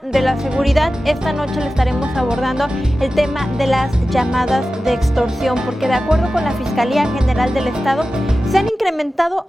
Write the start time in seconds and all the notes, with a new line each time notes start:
0.13 G1 G2 F3 A#3 D4 G4 A#4 D5 F5, pandeiro, shaker, surdo
0.28 pandeiro, shaker
0.38 G4 A#4 D5 F5, pandeiro
0.51 F3 A#3 D4 G4 A#4 D5 F5, pandeiro, shaker, surdo
0.67 G1 D3, pandeiro, shaker, surdo
0.81 A#4 D5 F5, pandeiro, shaker
0.94 F3 A#3 D4, pandeiro, shaker
1.05 A#4 D5 F5, pandeiro, shaker, surdo
1.21 A1 A2 G3 C4 D#4 G4 C5 D#5 A5, pandeiro, shaker, surdo
1.36 pandeiro, shaker
1.47 G3 C4 D#4 G4 C5 D#5 A5, pandeiro, shaker
1.60 G4 C5 D#5 A5, pandeiro, shaker, surdo
1.75 D#2 A2, pandeiro, shaker, surdo
1.90 G3 C4 D#4 C5 D#5 A5, pandeiro, shaker
2.02 G4 C5 D#5 A5, pandeiro, shaker
2.14 G3 C4 D4 C5 D#5 A5, pandeiro, shaker, surdo
2.30 A1 A2 D4 G4 C5 D5, pandeiro, shaker, surdo
2.45 pandeiro, shaker
2.56 D4 G4 C5 D5, pandeiro
2.68 G3 C4 D4 G4 C5 D5, pandeiro, shaker, surdo
2.84 A1 A2, pandeiro, shaker, surdo
2.98 G4 C5 D5, pandeiro, shaker
3.11 G3 C4 D4, pandeiro
3.22 G4 C5 D5, pandeiro, shaker, surdo
3.38 A#1 A#2 G3 D4 F4 A#4 D5 G5, pandeiro, shaker, surdo
3.53 pandeiro, shaker
3.65 G3 D4 F4 A#4 D5 G5, pandeiro
3.77 D4 A#4 D5 G5, pandeiro, shaker, surdo
3.93 F2 F3, pandeiro, shaker, surdo
4.07 G3 D4 F4 A#4 D5 G5, pandeiro, shaker
4.19 D4 A#4 D5 G5, pandeiro
4.32 D4 F4 A#4 D5 G5, pandeiro, shaker, surdo
4.47 G2 G3 G4 A#4 D5 F5, pandeiro, tamborim, shaker, surdo
4.61 A#4 D5 F5, pandeiro, tamborim, shaker
4.73 muted cavaquinho stroke, pandeiro, tamborim
4.85 D2 D4 F4 A#4 D5 F5, pandeiro, tamborim, shaker, surdo
5.01 D2 D3, pandeiro, shaker, surdo
5.15 A#4 D5 F5, pandeiro, tamborim, shaker
5.26 G4 A#4 D5 F5, pandeiro
5.40 G2 G3 C4 D#4 A#4 D5 F5, pandeiro, tamborim, shaker, surdo
5.56 A2 G4 C5 D#5 A5, pandeiro, tamborim, shaker, surdo
5.70 muted cavaquinho stroke, pandeiro, shaker
5.81 G3 C4 D#4 G4 C5 D#5 A5, pandeiro, tamborim
5.94 A2 C5 D#5 A5, pandeiro, tamborim, shaker, surdo
6.11 A2 G3 C4 D#4, pandeiro, tamborim, shaker, surdo
6.24 C5 D#5 A5, pandeiro, shaker
6.37 G3 C4 D#4 G4 C5 D#5 A5, pandeiro
6.49 C5 D#5 A5, pandeiro, tamborim, shaker, surdo
6.65 A2 G3 C4 D4 G4 C5 D5, pandeiro, tamborim, shaker, surdo
6.79 G4 C5 D5, pandeiro, tamborim, shaker
6.92 G3 C4 D4, muted cavaquinho stroke, pandeiro, tamborim
7.04 A2 G4 C5 D5, pandeiro, tamborim, shaker, surdo
7.19 A2, pandeiro, shaker, surdo
7.34 G3 C4 D4 G4 C5 D5, pandeiro, tamborim, shaker
7.46 D4 G4 C5 D5, pandeiro, shaker
7.58 A2 G4 C5 D5, pandeiro, tamborim, shaker, surdo
7.72 A#2 G3 D4 F4 A#4 D5 G5, pandeiro, tamborim, shaker, surdo
7.88 muted cavaquinho stroke, pandeiro, shaker
7.99 D4 A#4 D5 G5, pandeiro, tamborim, shaker, surdo
8.12 A#2 G3 D4 F4 A#4 D5 G5, pandeiro, tamborim, shaker, surdo
8.29 A#2 F3, pandeiro, tamborim, shaker, surdo
8.42 G3 D4 F4 A#4 D5 G5, pandeiro, shaker
8.53 D4 A#4 D5 G5, pandeiro, shaker
8.66 G5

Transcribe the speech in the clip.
de la seguridad, esta noche le estaremos abordando el tema de las llamadas de extorsión, porque de acuerdo con la Fiscalía General del Estado, se han incrementado